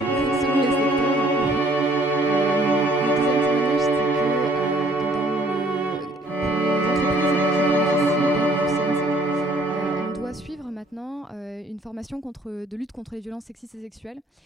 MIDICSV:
0, 0, Header, 1, 5, 480
1, 0, Start_track
1, 0, Key_signature, 2, "major"
1, 0, Tempo, 500000
1, 12431, End_track
2, 0, Start_track
2, 0, Title_t, "Violin"
2, 0, Program_c, 0, 40
2, 55, Note_on_c, 0, 73, 60
2, 1407, Note_on_c, 0, 74, 47
2, 1422, Note_off_c, 0, 73, 0
2, 5219, Note_off_c, 0, 74, 0
2, 6046, Note_on_c, 0, 74, 58
2, 9587, Note_off_c, 0, 74, 0
2, 12431, End_track
3, 0, Start_track
3, 0, Title_t, "Violin"
3, 0, Program_c, 1, 40
3, 58, Note_on_c, 1, 61, 51
3, 1409, Note_on_c, 1, 62, 36
3, 1424, Note_off_c, 1, 61, 0
3, 5220, Note_off_c, 1, 62, 0
3, 6040, Note_on_c, 1, 62, 47
3, 9580, Note_off_c, 1, 62, 0
3, 12431, End_track
4, 0, Start_track
4, 0, Title_t, "Viola"
4, 0, Program_c, 2, 41
4, 47, Note_on_c, 2, 66, 37
4, 5685, Note_off_c, 2, 66, 0
4, 6037, Note_on_c, 2, 54, 42
4, 9577, Note_off_c, 2, 54, 0
4, 12431, End_track
5, 0, Start_track
5, 0, Title_t, "Cello"
5, 0, Program_c, 3, 42
5, 53, Note_on_c, 3, 50, 43
5, 5726, Note_off_c, 3, 50, 0
5, 6032, Note_on_c, 3, 50, 46
5, 9573, Note_off_c, 3, 50, 0
5, 12431, End_track
0, 0, End_of_file